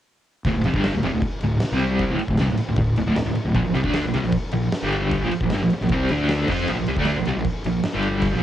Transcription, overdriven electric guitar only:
0.47 D2 A2
0.57 D2 A2
0.66 F2 C3
0.75 G2 D3 G3
0.94 D2 A2
1.04 F2 C3
1.14 D2 A2
1.44 D2 A2
1.63 muted overdriven electric guitar stroke
1.73 C3 G3 C4
2.10 D2 A2
2.20 muted overdriven electric guitar stroke
2.31 D2 A2
2.40 C3 G3
2.50 D2 A2
2.59 muted overdriven electric guitar stroke
2.69 D2 A2
2.78 D2 A2
2.98 D2 A2
3.07 D2 A2
3.17 D2 A2
3.26 D2 A2
3.36 muted overdriven electric guitar stroke
3.45 D2 A2
3.55 A#2 F3
3.65 A#2 F3
3.74 C3 G3
3.84 D3 A3 D4
4.05 A#2 F3
4.14 C3 G3
4.25 A#2 F3
4.53 A#2 F3
4.72 muted overdriven electric guitar stroke
4.83 G2 D3 G3
5.23 A#2 F3
5.33 muted overdriven electric guitar stroke
5.43 A#2 F3
5.53 G2 D3
5.63 A#2 F3
5.73 muted overdriven electric guitar stroke
5.83 A#2 F3
5.92 C3 G3 C4
6.11 D3 A3 D4
6.49 F3 C4 F4
6.69 A#2 F3
6.79 A#2 F3
6.88 C3 G3
6.98 D3 A3 D4
7.17 A#2 F3
7.27 C3 G3
7.36 A#2 F3
7.66 A#2 F3
7.85 muted overdriven electric guitar stroke
7.93 G2 D3 G3
8.32 A#2 F3

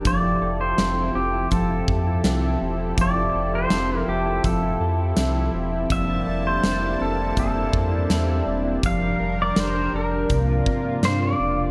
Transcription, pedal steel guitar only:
0.07 D5
0.61 C5
1.15 G4
1.52 A4
3.01 D5
3.55 C5
3.99 A#4
4.09 G4
4.45 A4
5.92 E5
6.47 C5
7.02 A4
7.39 A4
8.86 F5
9.42 D5
9.60 C5
9.96 A#4
11.05 C5
11.23 D5

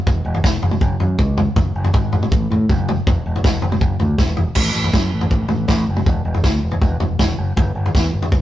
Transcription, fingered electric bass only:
0.06 E1
0.25 E1
0.44 F1
0.62 F#1
0.81 F#1
1.01 F#2
1.18 C#2
1.56 F#1
1.75 F#1
1.94 G#1
2.31 A1
2.50 A2
2.69 F#1
3.07 E1
3.26 E1
3.44 E1
3.63 F#1
3.81 F#1
4.00 D2
4.19 E1
4.56 A1
4.74 A1
4.93 F#2
5.12 A1
5.30 A1
5.49 A1
5.69 A1
5.87 F#1
6.06 E1
6.25 E1
6.44 D2
6.63 E1
6.82 E1
7.01 E1
7.19 E1
7.38 F#1
7.56 G1
7.75 G1
7.95 E2
8.13 G1
8.32 G1

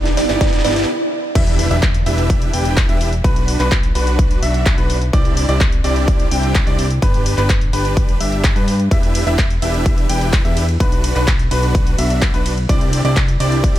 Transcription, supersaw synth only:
Already playing: B3 D4 E4 G4 D5
0.29 B3 D4 E4 G4 D5
0.41 B3 D4 E4 G4 D5
0.64 B3 D4 E4 G4 D5
1.35 D4 E4 G4 B4 E5
1.71 D4 E4 G4 B4 E5
2.06 D4 E4 G4 B4 E5
2.54 D4 E4 G4 B4 G5
2.89 D4 E4 G4 B4 E5
3.24 D4 F#4 B4
3.60 D4 F#4 B4
3.95 D4 F#4 B4
4.42 D4 F#4 E5
4.78 D4 F#4 B4
5.13 C4 D4 E4 G4 D5
5.49 C4 D4 E4 G4 D5
5.84 C4 D4 E4 G4 D5
6.31 C4 D4 E4 G4 G5
6.67 C4 D4 E4 G4 D5
7.02 D4 G4 B4
7.38 D4 G4 B4
7.73 D4 G4 B4
8.20 D4 G4 E5
8.56 D4 G4 B4
8.91 D4 E4 G4 B4 E5
9.27 D4 E4 G4 B4 E5
9.62 D4 E4 G4 B4 E5
10.09 D4 E4 G4 B4 G5
10.45 D4 E4 G4 B4 E5
10.80 D4 F#4 B4
11.16 D4 F#4 B4
11.51 D4 F#4 B4
11.98 D4 F#4 E5
12.34 D4 F#4 B4
12.69 C4 D4 E4 G4 D5
13.05 C4 D4 E4 G4 D5
13.40 C4 D4 E4 G4 D5

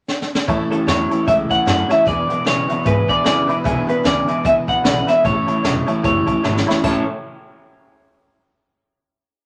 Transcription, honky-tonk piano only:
0.48 C#5 E5 A5
0.71 C#5 E5 A5
0.87 C#5 E5 A5
1.10 C#5 E5 A5
1.27 C#5 E5 A5
1.49 C#5 E5 A5
1.66 C#5 E5 A5
1.89 C#5 E5 A5
2.05 B4 E5 G#5
2.29 B4 E5 F#5
2.45 B4 E5 G#5
2.68 B4 E5 F#5
2.85 B4 E5 G#5
3.09 B4 E5 G#5
3.24 B4 E5 G#5
3.47 B4 E5 B5
3.64 B4 E5 G#5
3.87 B4 E5 B5
4.04 B4 E5 G#5
4.28 B4 E5 G#5
4.44 B4 E5 G#5
4.68 B4 E5 B5
4.84 B4 E5 B5
5.07 B4 E5 B5
5.24 C#5 E5 A5
5.46 C#5 E5 A5
5.63 C#5 E5 A5
5.86 C#5 E5 A5
6.03 C#5 E5 A5
6.26 C#5 E5 A5
6.43 C#5 E5 A5
6.67 C#5 E5 B5
6.84 C#5 E5 A5

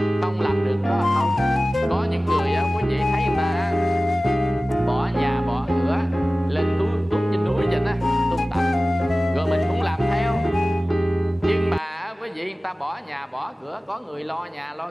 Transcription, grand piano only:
Already playing: G#3 D#4 G4
0.39 G#3 D#4 G4
0.83 A#3 C#4 F4
1.37 A#3 C#4 F4
1.82 G#3 A#3 E4
2.27 G#3 D#4 G4
2.81 G#3 D#4 G4
3.26 G#3 D#4 G4
3.71 G#3 D#4 G4
4.24 G#3 D#4 G4
4.69 G#3 D#4 F4
5.14 C4 C#4 G#4
5.68 C4 C#4 G#4
6.12 C4 C#4 G#4
6.57 G#3 D#4 G4
7.10 G#3 D#4 G#4
7.48 C5
7.56 G#3 D#4 G4
7.66 F5
8.01 C4 C#4 G#4
8.55 C4 C#4 G#4
9.00 C4 C#4 G#4
9.45 G#3 D#4 G4
9.98 G#3 D#4 G4
10.43 G#3 D#4 G4
10.89 G#3 D#4 G4
11.42 G#3 D#4 G4

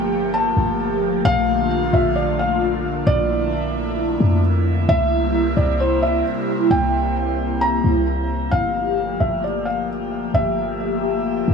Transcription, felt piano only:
Already playing: G5
0.34 A5
1.25 F5
1.94 E5
2.16 D5
2.39 F5
3.07 D5
4.89 E5
5.57 D5
5.80 C5
6.02 E5
6.71 G5
7.61 A#5
8.51 F5
9.20 E5
9.44 D5
9.65 F5
10.34 E5

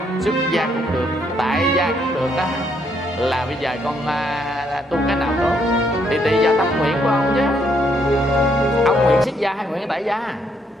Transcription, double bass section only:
0.21 D#2
0.87 F2
1.52 F#2
2.19 D#2
2.85 F2
3.54 A#1
4.92 C#2
5.37 F1
5.60 A#1
6.04 G#1
6.27 A1
6.70 D#2
6.92 C#2
7.60 C#2
8.93 C2

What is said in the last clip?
xuất gia cũng được tại gia cũng được á. Là bây giờ con à, tu cái nào tốt. Thì tùy vào tâm nguyện của ông chứ. Ông nguyện xuất gia hay nguyện tại gia?